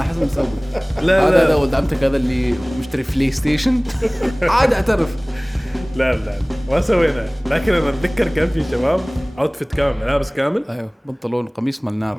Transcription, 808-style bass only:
\new Staff \with { instrumentName = "808-style bass" } { \clef bass \time 4/4 \key b \dorian \tempo 4 = 158 fis,,1 | fis,,2 gis,,8 b,,4 r8 | fis,,1 | fis,,2.~ fis,,8 gis,,8 |
fis,,1 | fis,,2 gis,,8 b,,4 r8 | fis,,8 r4 fis,,4. r4 | r1 | }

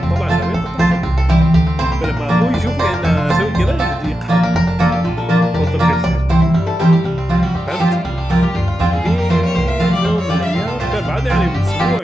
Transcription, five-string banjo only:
\new Staff \with { instrumentName = "Five-string banjo" } { \time 4/4 \key c \mixolydian \tempo 4 = 240 << { r4. c''8 a'4 c''4 | r8 a'8 g'4 g'4 c''4 | bes'4. r8 d''4 c''8 bes'8 | a'4 c''4 c''4 a'4~ |
a'8 r4 bes'8 bes'4 a'4 | r2. r8 bes'8 | d''4 c''4. r4. | r1 |
r1 | r1 | r1 | r1 | } \\ { <c' g'>8 f'8 a4. c'4 g'8 | c'4. c'4 c'4 g'8 | r8 d'8 bes8 d'4 d'4. | r8 f'4 g'4 a4 c'8 |
d'4 bes4. d'4 g'8 | d8 bes8 g'8 d'8 g'8 d'8 bes4 | r4. e'8 g8 e'8 g8 g'8 | g8 c'8 f'8 g8 c'8 f'8 g'8 f'8 |
g8 g'8 g8 f'8 g'8 f'8 c'8 g8 | g8 g'8 g8 f'8 g'8 f'8 c'8 g8 | g8 c'8 f'8 g8 c'8 f'8 g'8 f'8 | f'8 g'8 g8 f'8 g'8 g8 f'8 c'8 | } >> }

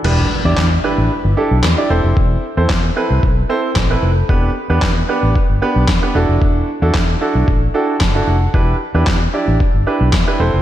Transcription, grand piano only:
\new Staff \with { instrumentName = "Grand piano" } { \time 4/4 \key e \minor \tempo 4 = 113 << { r1 | r1 | r1 | r2 r8 g''8 r8 fis''8 |
r1 | } \\ { <d' e' g' b'>16 r8 <d' e' g' d''>16 r8 <d' e' g' b'>8 r8 <d' e' g' a'>16 r8 <d' e' g' d''>16 <c' e' a' c''>8~ | <c' e' a' c''>8 r16 <c' e' a' c''>16 r8 <c' e' a' b'>8 r8 <c' e' a' c''>16 r8 <c' e' a' b'>16 r8 | <b d' g' b'>16 r8 <b d' g' b'>16 r8 <b d' g' b'>8 r8 <b d' g' b'>16 r8 <b d' g' b'>16 <d' e' fis' a'>8~ | <d' e' fis' a'>8 r16 <d' e' fis' a'>16 r8 <d' e' fis' a'>8 r8 <d' e' fis' a'>16 r8 <d' e' fis' a'>16 r8 |
<d' e' g' b'>16 r8 <d' e' g' b'>16 r8 <d' e' g' d''>8 r8 <d' e' g' b'>16 r8 <d' e' g' b'>16 <c' e' a' c''>8 | } >> }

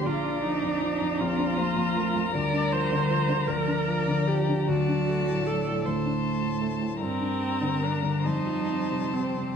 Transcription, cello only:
\new Staff \with { instrumentName = "Cello" } { \time 6/8 \key bes \major \tempo 4. = 52 d'4. c'8 bes8 a8 | g4. f4. | fis4. a4. | g2. | }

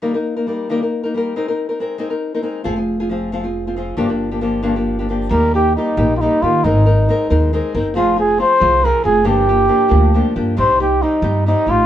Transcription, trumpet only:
\new Staff \with { instrumentName = "Trumpet" } { \time 6/8 \key ees \major \tempo 4. = 91 r2. | r2. | r2. | r2. |
bes'8 g'8 ees'8.~ ees'32 f'32 ees'8 f'8 | ees'2 r4 | f'8 aes'8 c''4 bes'8 aes'8 | g'2~ g'8 r8 |
c''8 g'8 ees'4 ees'8 f'8 | }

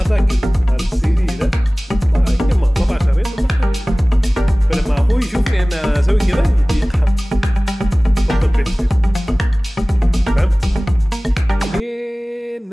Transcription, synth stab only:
\new Staff \with { instrumentName = "Synth stab" } { \time 4/4 \key g \minor \tempo 4 = 122 r8. <d' g' bes'>16 r2. | r8. <d' g' bes'>16 r2 r16 <d' g' bes'>16 r8 | r8. <d' g' bes'>16 r2. | r8. <d' g' bes'>16 r2. |
r8. <d' g' bes'>16 r2. | r8. <d' g' bes'>16 r2 r16 <d' g' bes'>16 r8 | }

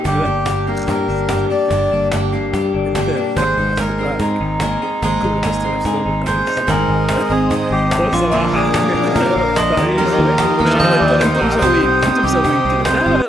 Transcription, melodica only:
\new Staff \with { instrumentName = "Melodica" } { \time 4/4 \key aes \lydian \tempo 4 = 145 g'4. bes'8 bes'4. d''8~ | d''4 r2. | c''4 bes'4 ees'2~ | ees'2. c''4 |
bes'4. aes'4 g'4 f'8~ | f'8 aes'4. bes'4 ees''8. r16 | bes'2 ees''8 d''8 c''8 bes'8 | c''8 c''4 g'4. c''4 | }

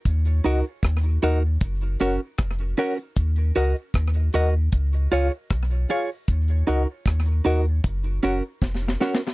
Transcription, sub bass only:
\new Staff \with { instrumentName = "Sub bass" } { \clef bass \time 4/4 \key ees \minor \tempo 4 = 77 ees,8 des,16 r16 ees,8 ees,8 ges,,8 ges,,16 r16 f,,8 r8 | ees,8 des,16 r16 ees,8 ees,8 des,8 des,16 r16 ces,8 r8 | ees,8 des,16 r16 ees,8 ees,8 ges,,8 ges,,16 r16 f,,8 r8 | }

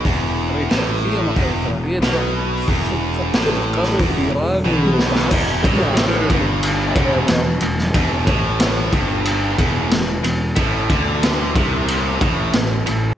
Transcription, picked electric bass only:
\new Staff \with { instrumentName = "Picked electric bass" } { \clef bass \time 4/4 \key a \major \tempo 4 = 91 e,,4 a,,4 e,,8 e,,8 b,,4 | e,,4 a,,4 e,,8 e,,8 b,,4 | e,,8 a,,4 g,,4 e,,8 e,,8 e,,8 | e,,8 a,,4 g,,4 e,,8 e,,8 e,,8 |
a,,8 d,4 c,4 a,,8 a,,8 a,,8 | }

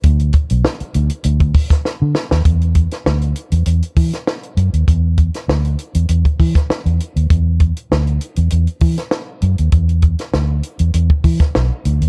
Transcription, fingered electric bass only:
\new Staff \with { instrumentName = "Fingered electric bass" } { \clef bass \time 4/4 \key e \mixolydian \tempo 4 = 99 d,8 r16 b,,16 r8 d,16 r16 d,8 r8. d16 r16 dis,16 | e,8. r16 d,8 r16 e,16 e,16 r16 e16 r8. fis,16 dis,16 | e,8. r16 d,8 r16 e,16 e,16 r16 e16 r8 e,16 r16 dis,16 | e,8. r16 d,8 r16 e,16 e,16 r16 e16 r8. fis,16 dis,16 |
e,8. r16 d,8 r16 e,16 e,16 r16 e16 r16 b,,16 r16 d,16 dis,16 | }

